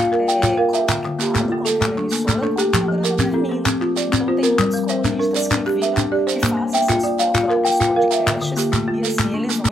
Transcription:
0.00 0.28 F4 medium
0.00 0.12 D5 medium
0.00 0.28 F5 medium
0.12 0.56 A#4 medium
0.12 clap soft
0.28 0.74 G5 medium
0.28 shekere medium
0.43 0.74 F4 medium
0.43 clap soft
0.43 shekere medium
0.57 0.89 A#4 medium
0.57 1.04 F5 medium
0.73 1.04 E5 medium
0.73 1.20 E5 medium
0.73 shekere medium
0.89 1.20 D3 medium
0.89 clap medium
0.89 shekere medium
1.05 1.36 D3 medium
1.05 clap soft
1.19 1.66 A#3 medium
1.19 1.67 G4 medium
1.19 clap soft
1.19 shekere medium
1.34 1.66 A3 medium
1.34 clap medium
1.34 shekere medium
1.52 1.82 A3 medium
1.52 1.98 F4 medium
1.65 2.12 A4 medium
1.65 2.13 A4 medium
1.65 shekere medium
1.81 2.12 A3 medium
1.81 clap medium
1.81 shekere medium
1.97 2.28 D4 medium
1.97 clap soft
2.12 2.58 A#3 medium
2.12 clap soft
2.12 shekere medium
2.27 2.58 A3 medium
2.27 clap soft
2.27 shekere medium
2.43 2.74 D4 medium
2.43 2.89 A4 medium
2.43 clap soft
2.58 2.89 G4 medium
2.58 3.04 G4 medium
2.58 clap soft
2.58 shekere medium
2.73 3.04 F3 medium
2.73 clap medium
2.73 shekere medium
2.88 3.19 F3 medium
3.03 3.50 A#4 medium
3.03 3.50 D5 medium
3.03 shekere medium
3.19 3.51 C4 medium
3.19 clap medium
3.19 shekere medium
3.34 3.65 C4 medium
3.34 3.81 A4 medium
3.49 3.96 C5 medium
3.49 3.97 C5 medium
3.66 3.97 C4 medium
3.66 clap medium
3.66 shekere medium
3.81 4.27 F4 medium
3.81 clap soft
3.96 4.43 D5 medium
3.96 shekere medium
4.12 4.43 C4 medium
4.12 clap medium
4.12 shekere medium
4.28 4.58 F4 medium
4.28 4.74 C5 medium
4.43 4.89 A#4 medium
4.43 4.74 A#4 medium
4.43 shekere medium
4.58 4.89 G3 medium
4.58 clap medium
4.58 shekere medium
4.74 5.04 G3 medium
4.89 5.35 C5 medium
4.89 5.35 E5 medium
4.89 shekere medium
5.04 5.35 D4 medium
5.04 clap soft
5.04 shekere medium
5.19 5.50 D4 medium
5.19 5.66 A#4 medium
5.35 5.81 D5 medium
5.35 5.82 D5 medium
5.35 shekere medium
5.51 5.81 D4 medium
5.51 clap medium
5.51 shekere medium
5.66 5.97 G4 medium
5.66 clap soft
5.82 6.27 E5 medium
5.82 6.28 E5 medium
5.82 shekere medium
5.97 6.27 D4 medium
5.97 clap soft
5.97 shekere medium
6.12 6.42 G4 medium
6.12 6.58 D5 medium
6.27 6.73 C5 medium
6.27 6.58 C5 medium
6.27 shekere medium
6.42 6.73 A#3 medium
6.42 clap medium
6.42 shekere medium
6.57 6.88 A#3 medium
6.73 7.19 E5 medium
6.73 7.20 G5 medium
6.73 shekere medium
6.89 7.19 F4 medium
6.89 clap soft
6.89 shekere medium
7.03 7.34 F4 medium
7.03 7.50 D5 medium
7.19 7.65 F5 medium
7.19 shekere medium
7.34 7.65 F4 medium
7.34 clap medium
7.34 shekere medium
7.50 7.95 A#4 medium
7.50 clap soft
7.65 8.11 G5 medium
7.65 shekere medium
7.80 8.11 F4 medium
7.80 clap soft
7.80 shekere medium
7.96 8.27 A#4 medium
7.96 8.42 F5 medium
8.11 8.41 E5 medium
8.11 8.57 E5 medium
8.11 shekere medium
8.26 8.57 D3 loud
8.26 clap medium
8.26 shekere medium
8.41 8.72 D3 medium
8.57 9.03 A#3 medium
8.57 9.03 G4 medium
8.57 clap soft
8.57 shekere medium
8.72 9.03 A3 medium
8.72 clap soft
8.72 shekere medium
8.88 9.18 A3 medium
8.88 9.34 F4 medium
9.03 9.49 A4 medium
9.03 shekere medium
9.19 9.49 A3 medium
9.19 clap medium
9.19 shekere medium
9.34 9.64 D4 medium
9.49 9.69 A#3 medium
9.49 clap soft
9.49 shekere medium
9.64 9.69 A3 medium
9.64 shekere medium

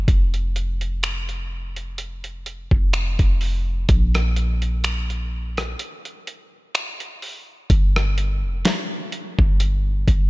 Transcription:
0.08 2.68 F1 loud
0.08 kick loud
0.08 closed hi-hat medium
0.34 closed hi-hat soft
0.56 closed hi-hat medium
0.81 closed hi-hat soft
1.03 finger snap loud
1.03 closed hi-hat medium
1.29 closed hi-hat soft
1.76 closed hi-hat soft
1.98 closed hi-hat medium
2.24 closed hi-hat soft
2.46 closed hi-hat medium
2.71 3.17 F1 loud
2.71 kick medium
2.93 finger snap loud
2.93 closed hi-hat medium
3.19 3.86 F1 loud
3.19 kick medium
3.19 closed hi-hat soft
3.41 open hi-hat medium
3.89 5.75 A#1 loud
3.89 kick loud
3.89 closed hi-hat medium
4.14 cross-stick loud
4.14 closed hi-hat soft
4.36 closed hi-hat medium
4.62 closed hi-hat medium
4.84 finger snap loud
4.84 closed hi-hat medium
5.10 closed hi-hat soft
5.57 cross-stick medium
5.57 closed hi-hat soft
5.79 closed hi-hat medium
6.05 closed hi-hat soft
6.27 closed hi-hat medium
6.75 finger snap loud
6.75 closed hi-hat medium
7.00 closed hi-hat soft
7.22 open hi-hat medium
7.70 8.45 G1 loud
7.70 kick loud
7.70 closed hi-hat medium
7.96 cross-stick loud
8.18 closed hi-hat medium
8.43 8.64 F1 loud
8.65 snare loud
8.65 closed hi-hat medium
9.12 closed hi-hat medium
9.39 10.05 G1 loud
9.39 kick medium
9.60 closed hi-hat medium
10.08 10.30 G1 loud
10.08 kick medium
10.08 closed hi-hat medium

